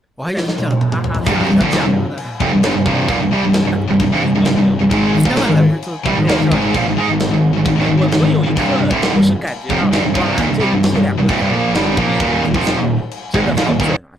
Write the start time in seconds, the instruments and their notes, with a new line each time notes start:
0.37 snare
0.48 snare
0.58 high tom
0.71 high tom
0.81 mid tom
0.92 mid tom
1.04 floor tom
1.15 floor tom
1.26 picked electric bass C1, distorted electric guitar C2 G2 C3, kick, crash
1.49 picked electric bass C1, distorted electric guitar C2 G2
1.60 picked electric bass D1, distorted electric guitar D2 A2 D3, kick
1.72 snare, crash
1.83 picked electric bass C1, distorted electric guitar C2 G2
2.18 crash
2.40 picked electric bass F1, distorted electric guitar F2 C3, kick
2.52 picked electric bass C1, distorted electric guitar C2 G2
2.63 picked electric bass G1, distorted electric guitar G2 D3, snare, crash
2.74 picked electric bass C1, distorted electric guitar C2 G2
2.86 picked electric bass C1, distorted electric guitar C2 G2 C3, kick
3.08 picked electric bass D#1, distorted electric guitar D#2 A#2, kick, crash
3.19 picked electric bass C1, distorted electric guitar C2 G2
3.31 picked electric bass C2, distorted electric guitar C3 G3
3.42 picked electric bass C1, distorted electric guitar C2 G2
3.53 snare, crash
3.65 picked electric bass C1, distorted electric guitar C2 G2
3.88 picked electric bass C1, distorted electric guitar C2 G2
3.99 picked electric bass C1, distorted electric guitar C2 G2, kick, crash
4.11 picked electric bass C1, distorted electric guitar C2 G2
4.22 picked electric bass C1, distorted electric guitar C2 G2
4.33 picked electric bass C1, distorted electric guitar C2 G2
4.45 picked electric bass C1, distorted electric guitar C2 G2, snare, crash
4.56 picked electric bass C1, distorted electric guitar C2 G2
4.79 picked electric bass C1, distorted electric guitar C2 G2
4.90 picked electric bass G#1, distorted electric guitar G#2 D#3 G#3, kick, crash
5.13 picked electric bass G#1, distorted electric guitar G#2 D#3
5.24 picked electric bass A#1, distorted electric guitar A#2 F3 A#3, kick
5.36 snare, crash
5.46 picked electric bass G#1, distorted electric guitar G#2 D#3
5.82 crash
6.04 picked electric bass C2, distorted electric guitar C3 G3, kick
6.16 picked electric bass G#1, distorted electric guitar G#2 D#3
6.27 picked electric bass D#2, distorted electric guitar D#3 A#3, snare, crash
6.39 picked electric bass G#1, distorted electric guitar G#2 D#3
6.51 picked electric bass G#1, distorted electric guitar G#2 D#3 G#3, kick
6.74 picked electric bass A#1, distorted electric guitar A#2 F3, kick, crash
6.86 picked electric bass G#1, distorted electric guitar G#2 D#3
6.96 picked electric bass G#2, distorted electric guitar G#3 D#4
7.08 picked electric bass G#1, distorted electric guitar G#2 D#3
7.12 distorted electric guitar G#2 D#3
7.20 snare, crash
7.30 picked electric bass G#1, distorted electric guitar G#2 D#3
7.53 picked electric bass G#1, distorted electric guitar G#2 D#3
7.58 distorted electric guitar D#3
7.65 picked electric bass G#1, distorted electric guitar G#2 D#3, kick, crash
7.76 picked electric bass G#1, distorted electric guitar G#2 D#3
7.80 distorted electric guitar G#2
7.86 picked electric bass G#1, distorted electric guitar G#2 D#3
7.91 distorted electric guitar D#3
7.97 picked electric bass G#1, distorted electric guitar G#2 D#3
8.09 picked electric bass G#1, distorted electric guitar G#2 D#3, snare, crash
8.13 distorted electric guitar G#2 D#3
8.20 picked electric bass G#1, distorted electric guitar G#2 D#3
8.24 distorted electric guitar G#2 D#3
8.43 picked electric bass G#1, distorted electric guitar G#2 D#3
8.56 picked electric bass C1, distorted electric guitar C2 G2 C3, kick, crash
8.78 picked electric bass C1, distorted electric guitar C2 G2
8.90 picked electric bass D1, distorted electric guitar D2 A2 D3, kick
9.02 snare, crash
9.12 picked electric bass C1, distorted electric guitar C2 G2
9.47 crash
9.69 picked electric bass F1, distorted electric guitar F2 C3, kick
9.81 picked electric bass C1, distorted electric guitar C2 G2
9.92 picked electric bass G1, distorted electric guitar G2 D3, snare, crash
10.04 picked electric bass C1, distorted electric guitar C2 G2
10.14 picked electric bass C1, distorted electric guitar C2 G2 C3, kick
10.36 picked electric bass D#1, distorted electric guitar D#2 A#2, kick, crash
10.49 picked electric bass C1, distorted electric guitar C2 G2
10.60 picked electric bass C2, distorted electric guitar C3 G3
10.72 picked electric bass C1, distorted electric guitar C2 G2
10.83 snare, crash
10.94 picked electric bass C1, distorted electric guitar C2 G2
11.17 picked electric bass C1, distorted electric guitar C2 G2
11.28 picked electric bass D1, distorted electric guitar D2 A2, kick, crash
11.39 picked electric bass C1, distorted electric guitar C2 G2
11.51 picked electric bass A#1, distorted electric guitar A#2 F3 A#3
11.73 picked electric bass G1, distorted electric guitar G2 D3 G3, snare, crash
11.97 picked electric bass A#1, distorted electric guitar A#2 F3 A#3, kick
12.20 picked electric bass D#1, distorted electric guitar D#2 A#2 D#3, kick, crash
12.42 picked electric bass D#1, distorted electric guitar D#2 A#2
12.54 picked electric bass F1, distorted electric guitar F2 C3 F3, kick
12.66 snare, crash
12.77 picked electric bass D#1, distorted electric guitar D#2 A#2
13.11 crash
13.34 picked electric bass G#1, distorted electric guitar G#2 D#3, kick
13.45 picked electric bass D#1, distorted electric guitar D#2 A#2
13.57 picked electric bass A#1, distorted electric guitar A#2 F3, snare, crash
13.68 picked electric bass D#1, distorted electric guitar D#2 A#2
13.80 picked electric bass D#1, distorted electric guitar D#2 A#2 D#3, kick